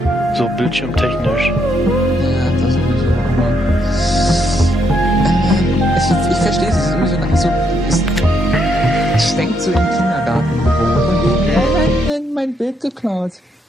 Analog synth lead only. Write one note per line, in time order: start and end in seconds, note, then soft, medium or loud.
0.04 0.61 F5 loud
0.96 1.24 D#5 loud
1.26 1.70 D5 loud
1.70 1.82 C5 loud
1.87 2.29 C5 medium
3.38 3.70 D5 medium
3.68 4.00 D#5 loud
3.99 4.59 F5 loud
4.89 5.46 G#5 loud
5.80 6.12 G5 loud
6.11 6.73 F5 loud
6.71 7.17 D#5 medium
7.32 7.88 F5 loud
8.23 8.51 D#5 loud
8.53 9.40 F5 loud
9.74 10.31 F5 loud
10.65 10.97 D#5 loud
10.95 11.55 D5 loud
11.56 11.98 C5 loud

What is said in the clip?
So bildschirmtechnisch. Ja, das sowieso, aber äh, ich, ich verstehe es, es ist irgendwie so, so es schwenkt so in Kindergartenniveau. Von wegen, Hm. nein, mein Bild geklaut.